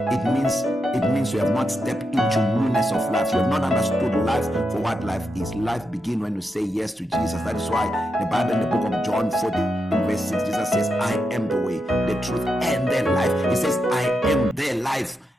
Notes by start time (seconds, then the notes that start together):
Already playing: G#2 B4 E5
0.07 E5 G#5
0.25 B3 D4 E4 D5 F#5
0.45 C#5 E5
0.64 B3 D4 E4 B4 D5
0.84 D5 F#5
1.02 G#2 B4 E5
1.41 B3 D4 E4 B4 D5
1.81 B3 D4 E4
2.17 A2 C#5 F#5
2.36 C#5 E5
2.55 A3 C#4 E4
2.74 E5 G#5
2.94 A3 C#4 E4 D5 F#5
3.14 C#5 E5
3.32 F#2 C#5 F#5
3.71 A3 C#4 E4 C#5 E5
3.91 B4 D5
4.12 E2 G#3 D4 E4 A4 C#5
4.33 G#4 B4
4.54 A2 C#4 E4 B4
4.98 E2
5.40 A1 E4 A4
7.12 E2 E5 G#5
7.53 G#3 B3 E4
7.72 G#5 B5
7.93 F#5 A5
8.14 E5 G#5
8.33 B2 D#5 F#5
8.52 C#5 E5
8.71 G#3 B3 E4 E5 G#5
8.92 D#5 F#5
9.13 B4 E5
9.33 E5 G#5
9.53 F#2 D#5 F#5
9.92 A3 B3 D#4 C#5 E5
10.33 B4 D#5
10.53 D#5 F#5
10.72 G#2 B4 E5
10.91 B4 D#5
11.10 G#3 B3 E4 A4 C#5
11.50 G#4 B4
11.89 B1 B4 D#5
12.27 F#3 B3 F#4
12.47 D#5 F#5
12.67 C#5 E5
12.87 B4 D#5
13.06 F#2 A4 C#5
13.24 G#4 B4
13.44 F#3 B3 F#4 B4 D#5
13.64 A4 C#5
13.84 F#4 B4
14.04 B4 D#5
14.22 C#2 A#4 C#5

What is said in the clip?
it means it means you have not stepped into newness of life. You have not understood life for what life is. Life begin when you say yes to Jesus. That is why the bible in the book of John 14 in verse 6 Jesus says I am the way the truth and the life. He says I am the life.